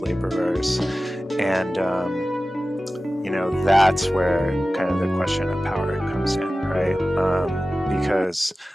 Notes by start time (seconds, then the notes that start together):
0.03 B1 B2 A3 C#4 D4 E4, kick, closed hi-hat
0.30 D4 E4, closed hi-hat
0.54 F#4, kick, closed hi-hat
0.68 B1
0.80 D4, snare, closed hi-hat
1.05 F#4, closed hi-hat
1.30 D4 A4, closed hi-hat
1.55 E4, closed hi-hat
1.77 B2 A3 C#4 D4 E4 B4
2.05 D4
2.55 D4
2.79 F#4
3.05 D4
3.29 E4 F#4
3.52 F#1 F#3 C#4 E4 A#4
4.02 F#1 F#4 A#4
4.25 E4 A#4
4.39 C#2
4.53 D4
4.76 C#4 C#5
4.90 F#2
5.03 F#4
5.24 G1 G3 D4 E4 B4 F#5
5.28 E5
5.75 G1 F#4 A4
6.00 E4 G4
6.13 B1
6.25 D4
6.50 C#4
6.63 G1
6.75 F#4 A#4
6.97 F#1 F#3 C#4 E4 A#4 E5
7.44 F#4 G4
7.48 F#1 F#4
7.72 E4 F#4
7.86 C#2
7.97 D4
8.22 C#4 E4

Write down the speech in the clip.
laborers, and um, you know that's where kind of the question of power comes in, right? Um, because